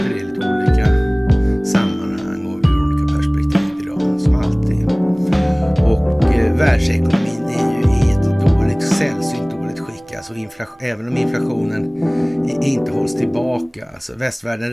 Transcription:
Already playing: B3 D4 F#4 G4
0.38 G3 B3 D4 F#4
0.42 F#5, closed hi-hat
0.66 B1 A4, kick, closed hi-hat
0.80 A4
0.85 G4, kick, closed hi-hat
1.27 G3 B3 D4, kick
1.31 A4, closed hi-hat
1.75 E4, snare, closed hi-hat
2.18 closed hi-hat
2.64 D2 D4, kick, closed hi-hat
3.08 closed hi-hat
3.52 snare, closed hi-hat
3.96 F#3 C4 D4, closed hi-hat
4.01 A4
4.24 C2, kick, closed hi-hat
4.43 A1, closed hi-hat
4.86 F3 C4 D4, closed hi-hat
4.91 F#3 A4
5.32 D2 C5 F#5, snare, closed hi-hat
5.62 B4 E5
5.76 D2 A4 D5, kick, closed hi-hat
6.06 F#4 C5
6.20 E2 E3 B3 D4 E4 B4 D5 G5, kick, closed hi-hat
6.25 G4
6.66 kick, closed hi-hat
7.10 snare, closed hi-hat
7.54 E3 B3 D4
7.58 G4, closed hi-hat
7.83 G2, kick, closed hi-hat
8.01 kick, closed hi-hat
8.46 E3 B3 D4, kick, closed hi-hat
8.51 G4
8.91 snare, closed hi-hat
9.34 closed hi-hat
11.12 E3 B3 D4
11.16 G4
12.02 E3 A#3 D4
12.07 B3 G4
12.49 A4 D5
12.76 F#4 B4
12.92 D4 G4
13.21 B3 E4

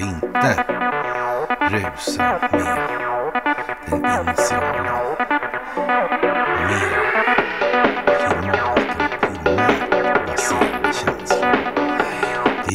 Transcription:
0.23 F#3 B3 D4
0.35 B3
0.46 E3
0.58 B3
0.69 B2 F#3 B3 D4
0.81 B3
0.92 D3
1.04 B2
1.15 B2
1.38 E3
1.50 B3
1.61 D4
1.73 B2
1.84 B2
2.07 F#3 B3 D4
2.19 B3
2.30 E3
2.42 B3
2.53 B2 F#3 B3 D4
2.66 B3
2.77 D3
2.89 B2
3.00 B2
3.23 E3
3.35 B3
3.46 D4
3.58 B2
3.69 B2, riser
3.92 F#3 B3 D4
4.04 B3
4.15 E3
4.27 B3
4.38 B2 F#3 B3 D4
4.50 B3
4.61 D3
4.73 B2
4.84 B2
5.07 E3
5.20 B3
5.31 D4
5.43 B2
5.54 B2
5.77 F#3 B3 D4
5.89 B3
6.00 E3
6.12 B3
6.23 B2 F#3 B3 D4
6.35 B3
6.46 D3
6.58 B2
6.69 B2
6.81 B2
6.92 B2
7.04 B2
7.15 A3
7.27 B3
7.38 B2 F#3, kick, cross-stick, closed hi-hat, crash
7.50 B1, closed hi-hat
7.61 F#3 B3 D4, cross-stick, open hi-hat
7.73 B1 B3, closed hi-hat
7.84 E3, kick, cross-stick, snare, closed hi-hat
7.96 B1 B3, closed hi-hat
8.07 B1 B2 F#3 B3 D4, cross-stick, snare, open hi-hat
8.19 B1 B3, closed hi-hat
8.30 D3, kick, cross-stick, closed hi-hat
8.42 B1 B2, closed hi-hat
8.53 B2, cross-stick, open hi-hat
8.66 B1, closed hi-hat
8.77 E3, kick, cross-stick, snare, closed hi-hat
8.89 B1 B3, closed hi-hat
9.00 B1 D4, cross-stick, open hi-hat
9.12 B1 B2, closed hi-hat
9.23 B2, kick, cross-stick, closed hi-hat
9.35 B1, closed hi-hat
9.46 F#3 B3 D4, cross-stick, open hi-hat
9.58 B1 B3, closed hi-hat
9.69 E3, kick, cross-stick, snare, closed hi-hat
9.81 B1 B3, closed hi-hat
9.92 B1 B2 F#3 B3 D4, cross-stick, open hi-hat
10.04 B1 B3, closed hi-hat
10.15 D3, kick, cross-stick, closed hi-hat
10.27 B1 B2, closed hi-hat
10.38 B2, cross-stick, open hi-hat
10.50 B1, snare, closed hi-hat
10.61 E3, kick, cross-stick, snare, closed hi-hat
10.73 B1 B3, closed hi-hat
10.84 B1 D4, cross-stick, open hi-hat
10.96 B1 B2, closed hi-hat
11.07 B2, kick, cross-stick, closed hi-hat
11.19 B1, closed hi-hat
11.30 F#3 B3 D4, cross-stick, open hi-hat
11.42 B1 B3, closed hi-hat
11.53 E3, kick, cross-stick, snare, closed hi-hat
11.66 B1 B3, closed hi-hat
11.77 B1 B2 F#3 B3 D4, cross-stick, snare, open hi-hat
11.89 B1 B3, closed hi-hat
12.00 D3, kick, cross-stick, closed hi-hat
12.12 B1 B2, closed hi-hat
12.23 B2, cross-stick, open hi-hat
12.35 B1, closed hi-hat
12.46 E3, kick, cross-stick, snare, closed hi-hat
12.58 B1 B3, closed hi-hat

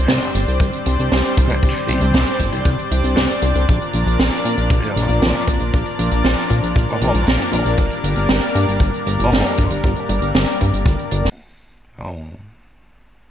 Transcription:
Already playing: G3 C4 D4 C5 D5
0.08 C2, snare, closed hi-hat
0.22 closed hi-hat
0.35 G1, closed hi-hat
0.48 C2, closed hi-hat
0.60 C2, kick, closed hi-hat
0.73 closed hi-hat
0.86 C2, closed hi-hat
0.99 C2, closed hi-hat
1.12 C2, snare, closed hi-hat
1.24 closed hi-hat
1.37 C2, kick, closed hi-hat
1.50 C2, closed hi-hat
1.63 C2, kick, closed hi-hat
1.76 closed hi-hat
1.88 C2, closed hi-hat
2.01 C2, closed hi-hat
2.13 C2, snare, closed hi-hat
2.27 closed hi-hat
2.40 G1, kick, closed hi-hat
2.53 C2, closed hi-hat
2.65 C2, kick, closed hi-hat
2.79 closed hi-hat
2.91 C2, closed hi-hat
3.04 C2, closed hi-hat
3.17 C2, snare, closed hi-hat
3.31 closed hi-hat
3.42 C2, closed hi-hat
3.55 C2, closed hi-hat
3.68 A#1 F3 A#3 A#4, kick, closed hi-hat
3.81 closed hi-hat
3.93 A#1, closed hi-hat
4.06 A#1, closed hi-hat
4.19 A#1, snare, closed hi-hat
4.32 closed hi-hat
4.45 A#2, closed hi-hat
4.58 A#1, closed hi-hat
4.70 A#1, kick, closed hi-hat
4.83 closed hi-hat
4.96 A#1, closed hi-hat
5.09 A#1, closed hi-hat
5.22 A#1, snare, closed hi-hat
5.35 closed hi-hat
5.47 A#1, kick, closed hi-hat
5.60 A#1, closed hi-hat
5.74 A#1, kick, closed hi-hat
5.86 closed hi-hat
5.99 A#1, closed hi-hat
6.11 A#1, closed hi-hat
6.24 A#1, snare, closed hi-hat
6.38 closed hi-hat
6.50 A#2, kick, closed hi-hat
6.63 A#1, closed hi-hat
6.76 A#1, kick, closed hi-hat
6.88 closed hi-hat
7.01 A#1, closed hi-hat
7.14 A#1, closed hi-hat
7.27 A#1, snare, closed hi-hat
7.40 closed hi-hat
7.53 A#1, closed hi-hat
7.65 A#1, closed hi-hat
7.77 G1 G3, kick, closed hi-hat
7.91 closed hi-hat
8.04 G1, closed hi-hat
8.16 G1, closed hi-hat
8.29 G1, snare, closed hi-hat
8.42 closed hi-hat
8.55 G2, closed hi-hat
8.68 G1, closed hi-hat
8.80 G1, kick, closed hi-hat
8.94 closed hi-hat
9.07 G1, closed hi-hat
9.19 G1, closed hi-hat
9.32 G1, snare, closed hi-hat
9.44 closed hi-hat
9.57 G1, kick, closed hi-hat
9.70 G1, closed hi-hat
9.83 G1, kick, closed hi-hat
9.96 closed hi-hat
10.09 G1, closed hi-hat
10.22 G1, closed hi-hat
10.34 G1, snare, closed hi-hat
10.47 closed hi-hat
10.61 G2, kick, closed hi-hat
10.73 G1, closed hi-hat
10.86 G1, kick, closed hi-hat
10.99 closed hi-hat
11.11 G1, closed hi-hat
11.25 G1, snare, closed hi-hat

